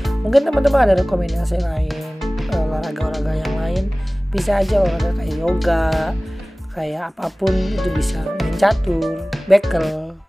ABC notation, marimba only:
X:1
M:4/4
L:1/16
Q:"Swing 16ths" 1/4=97
K:F#m
V:1 name="Marimba"
[A,CEA]3 [A,CEA] z2 [A,CEA] z6 z [A,CEA] z | [A,CFA]3 [A,CFA] z2 [A,CFA] z6 z [A,CFA] z | [A,CEA]3 [A,CEA] z2 [A,CEA] z8 z | [A,CFA]3 [A,CFA] z2 [A,CFA] z6 z [A,CFA] z |]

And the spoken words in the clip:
Mungkin teman-teman ada rekomendasi lain olahraga-olahraga yang lain? Bisa aja olahraga kayak yoga kayak apa pun itu bisa. Main catur bekel.